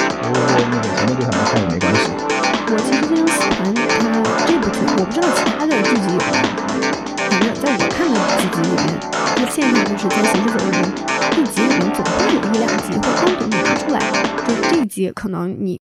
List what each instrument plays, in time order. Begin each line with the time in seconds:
0.10 slap bass D2, analog polysynth D3 F#3 A3 C4 D4, kick, closed hi-hat, tambourine
0.23 closed hi-hat, tambourine
0.34 slap bass A1, cross-stick, open hi-hat
0.48 slap bass A1, closed hi-hat, tambourine
0.58 analog polysynth D3 F#3 A3 C4 D4, kick, snare, closed hi-hat, tambourine
0.72 cross-stick, closed hi-hat, tambourine
0.83 slap bass A1, open hi-hat
0.97 slap bass A1, tambourine
1.08 slap bass D2, kick, closed hi-hat, tambourine
1.21 analog polysynth D3 F#3 A3 C4 D4, closed hi-hat, tambourine
1.32 slap bass A1, open hi-hat
1.45 slap bass A1, closed hi-hat, tambourine
1.56 slap bass D2, analog polysynth D3 F#3 A3 C4 D4, kick, snare, closed hi-hat, tambourine
1.70 closed hi-hat, tambourine
1.81 slap bass C3, analog polysynth E3 G3 A3 C4 D4, open hi-hat
1.94 slap bass C3, closed hi-hat, tambourine
2.05 slap bass C2, analog polysynth E3 G3 A3 C4 D4, kick, closed hi-hat, tambourine
2.18 muted slap bass stroke, closed hi-hat, tambourine
2.30 slap bass C3, cross-stick, open hi-hat
2.43 slap bass C3, closed hi-hat, tambourine
2.53 slap bass C2, analog polysynth E3 G3 A3 C4 D4, kick, snare, closed hi-hat, tambourine
2.67 cross-stick, closed hi-hat, tambourine
2.78 slap bass C3, kick, open hi-hat
2.92 slap bass C3, tambourine
3.03 slap bass C2, kick, closed hi-hat, tambourine
3.16 analog polysynth E3 G3 A3 C4 D4, muted slap bass stroke, snare, closed hi-hat, tambourine
3.27 slap bass C3, open hi-hat
3.40 slap bass C3, closed hi-hat, tambourine
3.51 slap bass C2, analog polysynth E3 G3 A3 C4 D4, kick, snare, closed hi-hat, tambourine
3.65 closed hi-hat, tambourine
3.76 slap bass C3, analog polysynth E3 G3 A3 C4 D4, open hi-hat
3.89 slap bass C3, closed hi-hat, tambourine
4.00 slap bass D2, analog polysynth D3 F#3 A3 C4 D4, kick, closed hi-hat, tambourine
4.14 closed hi-hat, tambourine
4.25 slap bass A1, cross-stick, open hi-hat
4.38 slap bass A1, closed hi-hat, tambourine
4.48 slap bass D2, analog polysynth D3 F#3 A3 C4 D4, kick, snare, closed hi-hat, tambourine
4.63 cross-stick, closed hi-hat, tambourine
4.73 slap bass A1, open hi-hat
4.87 slap bass A1, tambourine
4.98 slap bass D2, kick, closed hi-hat, tambourine
5.11 analog polysynth D3 F#3 A3 C4 D4, closed hi-hat, tambourine
5.22 slap bass A1, open hi-hat
5.36 slap bass A1, closed hi-hat, tambourine
5.46 slap bass D2, analog polysynth D3 F#3 A3 C4 D4, kick, snare, closed hi-hat, tambourine
5.60 closed hi-hat, tambourine
5.71 slap bass C3, analog polysynth E3 G3 A3 C4 D4, open hi-hat
5.84 slap bass C3, closed hi-hat, tambourine
5.95 slap bass C2, analog polysynth E3 G3 A3 C4 D4, kick, closed hi-hat, tambourine
6.09 muted slap bass stroke, closed hi-hat, tambourine
6.20 slap bass C3, cross-stick, open hi-hat
6.33 slap bass C3, closed hi-hat, tambourine
6.44 slap bass C2, analog polysynth E3 G3 A3 C4 D4, kick, snare, closed hi-hat, tambourine
6.58 cross-stick, closed hi-hat, tambourine
6.68 slap bass C3, kick, open hi-hat
6.82 slap bass C3, closed hi-hat, tambourine
6.93 slap bass C2, kick, closed hi-hat, tambourine
7.06 analog polysynth E3 G3 A3 C4 D4, muted slap bass stroke, snare, closed hi-hat, tambourine
7.17 slap bass C3, analog polysynth E3 G3 A3 C4 G4, open hi-hat
7.31 slap bass C3, closed hi-hat, tambourine
7.41 slap bass C2, analog polysynth E3 G3 A3 C4 D4, kick, snare, closed hi-hat, tambourine
7.55 analog polysynth E3 G3 A3 C4 E4, closed hi-hat, tambourine
7.66 slap bass C3, open hi-hat
7.79 slap bass C3, analog polysynth E3 G3 A3 C4 D4, closed hi-hat, tambourine
7.90 slap bass D2, analog polysynth D3 F#3 A3 C4 D4, kick, closed hi-hat, crash, tambourine
8.04 closed hi-hat, tambourine
8.15 slap bass A1, cross-stick, open hi-hat
8.28 slap bass A1, closed hi-hat, tambourine
8.39 analog polysynth D3 F#3 A3 C4 D4, kick, snare, closed hi-hat, tambourine
8.53 cross-stick, closed hi-hat, tambourine
8.64 slap bass A1, open hi-hat
8.77 slap bass A1, tambourine
8.88 kick, closed hi-hat, tambourine
9.01 analog polysynth D3 F#3 A3 C4 D4, closed hi-hat, tambourine
9.13 slap bass A1, open hi-hat
9.26 slap bass A1, closed hi-hat, tambourine
9.37 slap bass D2, analog polysynth D3 F#3 A3 C4 D4, kick, snare, closed hi-hat, tambourine
9.50 closed hi-hat, tambourine
9.61 slap bass C3, analog polysynth E3 G3 A3 C4 D4, open hi-hat
9.75 slap bass C3, closed hi-hat, tambourine
9.85 slap bass C2, analog polysynth E3 G3 A3 C4 D4, kick, closed hi-hat, tambourine
9.99 muted slap bass stroke, closed hi-hat, tambourine
10.10 slap bass C3, cross-stick, open hi-hat
10.23 slap bass C3, closed hi-hat, tambourine
10.34 slap bass C2, analog polysynth E3 G3 A3 C4 D4, kick, snare, closed hi-hat, tambourine
10.48 cross-stick, closed hi-hat, tambourine
10.59 slap bass C3, kick, open hi-hat
10.72 slap bass C3, tambourine
10.83 slap bass C2, kick, closed hi-hat, tambourine
10.96 analog polysynth E3 G3 A3 C4 D4, muted slap bass stroke, snare, closed hi-hat, tambourine
11.08 slap bass C3, open hi-hat
11.21 slap bass C3, closed hi-hat, tambourine
11.32 slap bass C2, analog polysynth E3 G3 A3 C4 D4, kick, snare, closed hi-hat, tambourine
11.46 closed hi-hat, tambourine
11.56 slap bass C3, analog polysynth E3 G3 A3 C4 D4, open hi-hat
11.70 slap bass C3, closed hi-hat, tambourine
11.81 slap bass D2, analog polysynth D3 F#3 A3 C4 D4, kick, closed hi-hat, tambourine
11.94 closed hi-hat, tambourine
12.05 slap bass A1, cross-stick, open hi-hat
12.19 slap bass A1, closed hi-hat, tambourine
12.29 slap bass D2, analog polysynth D3 F#3 A3 C4 D4, kick, snare, closed hi-hat, tambourine
12.43 cross-stick, closed hi-hat, tambourine
12.54 slap bass A1, open hi-hat
12.67 slap bass A1, tambourine
12.78 slap bass D2, kick, closed hi-hat, tambourine
12.91 analog polysynth D3 F#3 A3 C4 D4, closed hi-hat, tambourine
13.03 slap bass A1, open hi-hat
13.16 slap bass A1, closed hi-hat, tambourine
13.27 slap bass D2, analog polysynth D3 F#3 A3 C4 D4, kick, snare, closed hi-hat, tambourine
13.40 closed hi-hat, tambourine
13.51 slap bass C3, analog polysynth E3 G3 A3 C4 D4, open hi-hat
13.65 slap bass C3, closed hi-hat, tambourine
13.75 slap bass C2, analog polysynth E3 G3 A3 C4 D4, kick, closed hi-hat, tambourine
13.89 muted slap bass stroke, closed hi-hat, tambourine
14.00 slap bass C3, cross-stick, open hi-hat
14.13 slap bass C3, closed hi-hat, tambourine
14.24 slap bass C2, analog polysynth E3 G3 A3 C4 D4, kick, snare, closed hi-hat, tambourine
14.38 cross-stick, closed hi-hat, tambourine
14.49 slap bass C3, kick, open hi-hat
14.62 slap bass C3, tambourine
14.73 slap bass C2, kick, closed hi-hat, tambourine